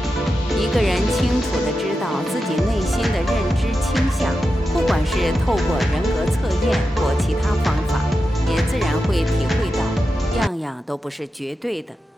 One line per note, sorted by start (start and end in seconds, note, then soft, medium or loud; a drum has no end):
0.00 0.14 D2 loud
0.00 0.13 D4 medium
0.00 0.13 F4 medium
0.00 0.13 A4 loud
0.00 0.70 A4 medium
0.00 0.72 D5 medium
0.00 0.72 F5 medium
0.00 0.72 D6 medium
0.00 riser medium
0.04 snare medium
0.04 open hi-hat loud
0.04 shaker medium
0.15 0.48 D2 loud
0.15 0.47 F3 medium
0.15 0.48 A3 medium
0.15 0.48 D4 medium
0.15 0.48 F4 medium
0.15 0.48 A4 medium
0.15 0.48 B4 medium
0.15 closed hi-hat soft
0.15 shaker soft
0.27 kick loud
0.27 snare medium
0.27 closed hi-hat medium
0.27 shaker soft
0.39 closed hi-hat soft
0.50 0.71 D2 loud
0.50 0.70 F3 medium
0.50 0.71 A3 medium
0.50 0.72 D4 loud
0.50 0.71 D4 medium
0.50 0.72 F4 medium
0.50 0.72 A4 loud
0.50 0.71 B4 medium
0.50 snare medium
0.50 open hi-hat loud
0.50 shaker medium
0.62 closed hi-hat soft
0.62 shaker soft
0.73 1.06 A1 medium
0.73 0.83 E3 medium
0.73 0.83 A3 medium
0.73 1.05 D4 medium
0.73 0.83 D4 medium
0.73 1.05 E4 medium
0.73 1.05 A4 loud
0.73 0.84 A4 loud
0.73 1.65 C5 medium
0.73 1.65 E5 medium
0.73 1.65 A5 medium
0.73 1.65 E6 medium
0.73 kick loud
0.73 snare medium
0.73 closed hi-hat medium
0.73 shaker soft
0.85 snare medium
0.85 closed hi-hat soft
0.97 snare loud
0.97 open hi-hat loud
0.97 shaker medium
1.08 1.17 A1 loud
1.08 1.18 E3 medium
1.08 1.18 A3 medium
1.08 1.18 D4 medium
1.08 1.18 E4 medium
1.08 1.18 A4 medium
1.08 1.18 B4 medium
1.08 snare medium
1.08 closed hi-hat soft
1.08 shaker soft
1.19 1.52 A1 loud
1.19 1.29 E3 medium
1.19 1.29 A3 medium
1.19 1.52 D4 loud
1.19 1.30 D4 medium
1.19 1.52 E4 medium
1.19 1.52 A4 loud
1.19 1.30 A4 loud
1.19 kick loud
1.19 snare loud
1.19 closed hi-hat medium
1.19 shaker soft
1.31 snare medium
1.31 closed hi-hat soft
1.43 snare loud
1.43 open hi-hat loud
1.43 shaker medium
1.54 1.64 A1 loud
1.54 1.64 E3 medium
1.54 1.64 A3 medium
1.54 1.64 D4 medium
1.54 1.64 E4 medium
1.54 1.64 A4 loud
1.54 1.64 B4 medium
1.54 snare medium
1.54 closed hi-hat soft
1.54 shaker soft
1.66 1.87 D4 loud
1.66 1.87 E4 medium
1.66 1.87 A4 loud
1.89 2.10 D4 loud
1.89 2.10 E4 medium
1.89 2.10 A4 loud
2.12 2.33 D4 loud
2.12 2.33 E4 medium
2.12 2.33 A4 loud
2.12 snare medium
2.27 snare medium
2.35 2.56 D4 loud
2.35 2.56 E4 medium
2.35 2.56 A4 loud
2.43 snare loud
2.58 2.91 F1 medium
2.58 2.90 F4 medium
2.58 2.90 A4 medium
2.58 4.41 C5 medium
2.58 2.90 D5 loud
2.58 4.41 F5 medium
2.58 6.24 A5 medium
2.58 4.41 D6 medium
2.58 kick loud
2.58 closed hi-hat medium
2.58 crash loud
2.58 impact medium
2.58 shaker soft
2.70 closed hi-hat soft
2.81 open hi-hat loud
2.81 shaker medium
2.93 3.25 F1 loud
2.93 3.25 C4 medium
2.93 3.25 D4 medium
2.93 3.25 F4 medium
2.93 3.25 A4 medium
2.93 3.25 F5 medium
2.93 closed hi-hat soft
2.93 shaker soft
3.04 kick loud
3.04 clap loud
3.04 closed hi-hat medium
3.04 shaker soft
3.16 closed hi-hat soft
3.27 3.60 F1 medium
3.27 3.59 C4 medium
3.27 3.59 D4 medium
3.27 3.59 F4 medium
3.27 3.59 A4 medium
3.27 3.59 D5 loud
3.27 open hi-hat loud
3.27 high woodblock medium
3.27 shaker medium
3.39 closed hi-hat soft
3.39 shaker soft
3.51 kick loud
3.51 closed hi-hat loud
3.51 shaker soft
3.62 3.94 F1 loud
3.62 3.94 C4 medium
3.62 3.94 D4 medium
3.62 3.94 F4 medium
3.62 3.94 A4 medium
3.62 3.94 D5 medium
3.62 closed hi-hat soft
3.74 open hi-hat loud
3.74 shaker medium
3.85 closed hi-hat soft
3.85 shaker soft
3.96 4.17 F2 loud
3.96 4.14 D4 medium
3.96 4.14 A4 medium
3.96 4.14 D5 medium
3.96 kick loud
3.96 clap loud
3.96 closed hi-hat loud
3.96 shaker soft
4.08 closed hi-hat soft
4.08 high woodblock medium
4.20 4.41 F2 loud
4.20 4.40 C4 loud
4.20 4.40 D4 medium
4.20 4.40 F4 medium
4.20 4.40 A4 medium
4.20 4.40 D5 loud
4.20 open hi-hat loud
4.20 shaker medium
4.31 closed hi-hat soft
4.31 shaker soft
4.43 4.75 E1 loud
4.43 4.75 B3 loud
4.43 4.75 E4 medium
4.43 4.75 A4 loud
4.43 6.26 B4 medium
4.43 6.26 E5 medium
4.43 6.26 E6 medium
4.43 kick loud
4.43 closed hi-hat medium
4.43 shaker soft
4.54 closed hi-hat soft
4.66 open hi-hat loud
4.66 shaker medium
4.77 5.10 E1 loud
4.77 5.09 B3 medium
4.77 5.09 E4 medium
4.77 5.09 B4 medium
4.77 closed hi-hat soft
4.77 shaker soft
4.89 kick loud
4.89 clap loud
4.89 closed hi-hat medium
4.89 shaker soft
5.01 closed hi-hat soft
5.12 5.44 E1 loud
5.12 5.44 B3 loud
5.12 5.44 E4 medium
5.12 5.44 A4 loud
5.12 open hi-hat loud
5.12 high woodblock medium
5.12 shaker medium
5.24 closed hi-hat soft
5.24 shaker soft
5.35 kick loud
5.35 closed hi-hat medium
5.35 shaker soft
5.47 5.79 E1 loud
5.47 5.79 B3 medium
5.47 5.79 E4 medium
5.47 5.79 A4 medium
5.47 closed hi-hat soft
5.58 clap medium
5.58 open hi-hat loud
5.58 shaker medium
5.70 closed hi-hat soft
5.70 shaker soft
5.81 6.02 E2 medium
5.81 5.99 B3 medium
5.81 5.99 E4 medium
5.81 5.99 A4 medium
5.81 kick loud
5.81 clap loud
5.81 closed hi-hat medium
5.81 shaker soft
5.93 closed hi-hat soft
5.93 high woodblock medium
6.04 6.25 E1 loud
6.04 6.25 B3 loud
6.04 6.25 E4 medium
6.04 6.25 A4 loud
6.04 open hi-hat loud
6.04 shaker medium
6.16 closed hi-hat soft
6.16 shaker soft
6.27 6.60 D2 loud
6.27 6.59 D4 loud
6.27 6.59 F4 medium
6.27 6.59 A4 loud
6.27 10.47 A4 medium
6.27 6.59 A4 loud
6.27 8.10 D5 medium
6.27 8.10 F5 medium
6.27 8.10 D6 medium
6.27 kick loud
6.27 closed hi-hat medium
6.27 shaker soft
6.39 closed hi-hat soft
6.51 open hi-hat loud
6.51 shaker medium
6.62 6.94 D2 loud
6.62 6.94 D4 medium
6.62 6.94 F4 medium
6.62 6.94 B4 medium
6.62 closed hi-hat soft
6.62 shaker soft
6.73 kick loud
6.73 clap loud
6.73 closed hi-hat medium
6.73 shaker soft
6.85 closed hi-hat soft
6.97 7.29 D2 loud
6.97 7.29 D4 medium
6.97 7.29 F4 medium
6.97 7.29 A4 loud
6.97 open hi-hat loud
6.97 high woodblock medium
6.97 shaker medium
7.08 closed hi-hat soft
7.08 shaker soft
7.20 kick loud
7.20 closed hi-hat medium
7.20 shaker soft
7.31 7.64 D2 loud
7.31 7.63 D4 medium
7.31 7.63 F4 medium
7.31 7.63 A4 medium
7.31 closed hi-hat soft
7.43 open hi-hat loud
7.43 shaker medium
7.54 closed hi-hat soft
7.54 shaker soft
7.66 7.87 D2 loud
7.66 7.83 D4 medium
7.66 7.83 A4 medium
7.66 kick loud
7.66 clap loud
7.66 closed hi-hat medium
7.66 shaker soft
7.77 closed hi-hat soft
7.77 high woodblock medium
7.89 8.10 D2 loud
7.89 8.09 D4 medium
7.89 8.09 F4 medium
7.89 8.09 A4 loud
7.89 open hi-hat loud
7.89 shaker medium
8.00 closed hi-hat soft
8.00 shaker soft
8.12 8.44 A1 loud
8.12 8.44 C4 loud
8.12 8.44 E4 medium
8.12 8.44 A4 loud
8.12 9.95 E5 medium
8.12 9.95 E6 medium
8.12 kick loud
8.12 closed hi-hat medium
8.12 shaker soft
8.24 closed hi-hat soft
8.35 open hi-hat loud
8.35 shaker medium
8.47 8.79 A1 medium
8.47 8.79 C4 medium
8.47 8.79 E4 medium
8.47 8.79 B4 medium
8.47 closed hi-hat soft
8.47 shaker soft
8.58 kick loud
8.58 clap loud
8.58 closed hi-hat medium
8.58 shaker soft
8.70 closed hi-hat soft
8.81 9.14 A1 medium
8.81 9.13 C4 medium
8.81 9.13 E4 medium
8.81 9.13 A4 loud
8.81 open hi-hat loud
8.81 high woodblock medium
8.81 shaker medium
8.93 closed hi-hat soft
8.93 shaker soft
9.04 kick loud
9.04 closed hi-hat medium
9.04 shaker soft
9.16 9.48 A1 loud
9.16 9.48 C4 medium
9.16 9.48 E4 medium
9.16 9.48 A4 medium
9.16 closed hi-hat soft
9.27 clap medium
9.27 open hi-hat loud
9.27 shaker medium
9.39 closed hi-hat soft
9.39 shaker soft
9.50 9.71 A1 loud
9.50 9.68 C4 medium
9.50 9.68 A4 medium
9.50 kick loud
9.50 clap loud
9.50 closed hi-hat medium
9.50 shaker soft
9.62 closed hi-hat soft
9.62 high woodblock medium
9.74 9.94 A2 loud
9.74 9.94 C4 loud
9.74 9.94 E4 medium
9.74 9.94 A4 loud
9.74 open hi-hat loud
9.74 shaker medium
9.85 closed hi-hat soft
9.85 shaker soft
9.97 10.29 F1 medium
9.97 10.29 C4 loud
9.97 10.29 D4 medium
9.97 10.29 F4 medium
9.97 10.29 A4 medium
9.97 10.29 D5 loud
9.97 10.47 F5 medium
9.97 10.47 C6 medium
9.97 10.47 D6 medium
9.97 kick loud
9.97 closed hi-hat medium
9.97 shaker soft
10.08 closed hi-hat soft
10.20 open hi-hat loud
10.20 shaker medium
10.31 10.47 F1 loud
10.31 10.47 C4 medium
10.31 10.47 D4 medium
10.31 10.47 F4 medium
10.31 10.47 A4 medium
10.31 10.47 F5 medium
10.31 closed hi-hat soft
10.31 shaker soft
10.43 kick loud
10.43 clap loud
10.43 closed hi-hat medium
10.43 shaker soft